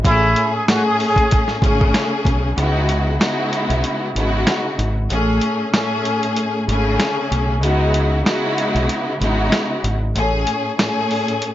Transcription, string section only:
0.03 A2 A3 C#4 G#4
0.66 A2 A3 C#4 G#4
1.61 C#3 A3 C#4 G#4
2.55 C#3 G#3 B3 D#4 E4 F#4
3.17 C#3 G#3 B3 D#4 E4 F#4
4.14 C#3 G#3 B3 D#4 E4 F#4
5.09 A2 A3 C#4 G#4
5.71 A2 A3 C#4 G#4
6.66 C#3 A3 C#4 G#4
7.60 C#3 G#3 B3 D#4 E4 F#4
8.23 C#3 G#3 B3 D#4 E4 F#4
9.19 C#3 G#3 B3 D#4 E4 F#4
10.14 A2 A3 C#4 G#4
10.76 A2 A3 C#4 G#4

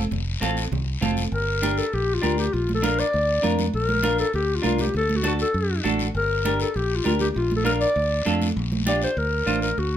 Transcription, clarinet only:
1.33 A#4
1.78 A4
1.93 G4
2.14 F4
2.24 F4
2.39 G4
2.53 F4
2.74 A4
2.84 A#4
2.99 D5
3.75 A#4
4.20 A4
4.35 G4
4.55 F4
4.65 F4
4.81 G4
4.96 A4
5.16 F#4
5.27 F#4
5.42 A4
6.16 A#4
6.62 A4
6.75 G4
6.96 F4
7.06 F4
7.21 G4
7.37 F4
7.56 A4
7.66 A#4
7.81 D5
8.88 D5
9.03 C5
9.18 A#4
9.62 A#4
9.79 F#4

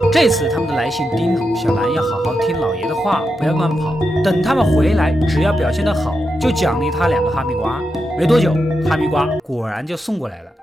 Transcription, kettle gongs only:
Already playing: A#2
0.03 A#4
0.57 E4
1.13 A#2
1.70 E4
2.26 A#4
2.84 E4
3.42 D#3
4.01 E4
4.61 D#4
4.66 D#2
5.22 E4
6.44 E4
7.04 B4
7.65 E4
8.25 D#3
8.86 E4

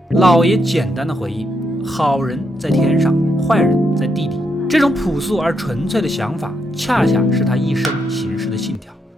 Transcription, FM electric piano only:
0.11 C3 G3 A3
0.15 B3 E4
2.69 D3 F#3 A3 C4 D4
2.78 E4
3.53 D3 G3 A3
3.57 C4 F4
6.96 C3 G3 A3
7.01 B3 E4

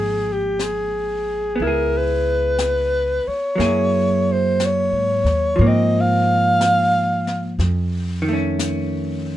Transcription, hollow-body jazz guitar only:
Already playing: F3 A#3 D#4
1.56 B3
1.62 E4
1.67 G#4
3.56 F#3 A#3
3.60 E4 G#4
5.56 F3
5.61 A#3
5.66 C4
8.22 D#3
8.29 A3
8.33 C#4

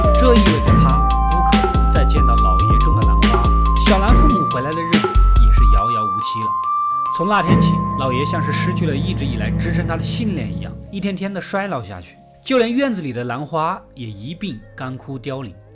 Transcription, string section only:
0.68 C2 A2 E3
4.08 D2 A#2 F3
7.49 C2 A2 E3

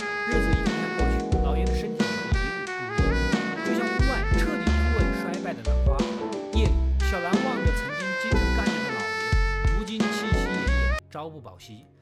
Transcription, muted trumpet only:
0.00 G#4
0.67 F#4
2.01 B4
2.34 G4
2.67 F#4
2.90 G#4
3.11 B4
3.34 F#4
3.56 E4
3.79 F#4
4.01 G4
4.23 A4
4.46 F4
7.01 G4
7.34 A4
7.57 B4
7.90 D5
8.02 C5
8.34 B4
8.89 A4
10.01 G#4
10.24 A4
10.46 B4
10.68 C#5
10.91 D#5

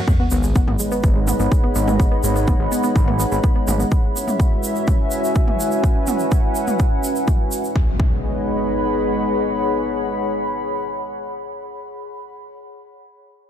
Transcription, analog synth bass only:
0.32 G#1
0.68 G#1
1.04 G#1
1.40 G#1
1.76 G#1
2.24 G#1
2.60 G#1
2.96 G#1
3.32 G#1
3.68 G#1

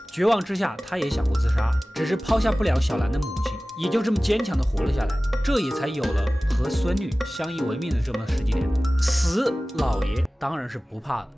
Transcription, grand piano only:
1.11 C4 D#4 G4 A#4
1.96 C4 D#4 G4 A#4
2.28 C4 D#4 G4 A#4
2.90 C4 D#4 G4 A#4
2.99 C#4 F4 G4
3.83 C#4 F4 G4 A#4
4.16 C#4 F4 G4 A#4
4.77 D#4 G4 G#4 A#4
4.86 D#4 G4 G#4 A#4
5.71 D#4 G4 G#4 A#4
6.03 D#4 G4 G#4 A#4
6.65 C4 C#4 G#4 A#4
6.74 C4 C#4 G#4 A#4
7.58 C4 C#4 G#4 A#4
8.29 C4 C#4 G#4 A#4
8.52 C4 C#4 G#4 A#4
8.61 C4 D#4 G4 A#4
9.46 C4 D#4 G4 A#4
9.79 C4 D#4 G4 A#4

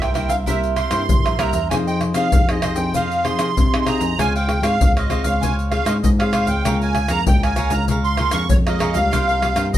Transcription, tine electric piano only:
Already playing: C2
0.29 C2
0.91 G2
1.09 G1
1.26 A#1
1.39 C2
1.53 E2
1.71 F2
2.15 C3
2.33 F2
2.77 F2
3.39 C3
3.57 C3
4.01 F2
4.19 C#2
4.62 G#2
4.80 C#2
5.24 C#2
5.86 G#2
6.04 G#2
6.48 C#2
6.66 C#2
7.09 F2
7.28 C#2
7.71 C#2
8.33 F2
8.51 F2
8.95 C#2
9.13 C2
9.57 G2

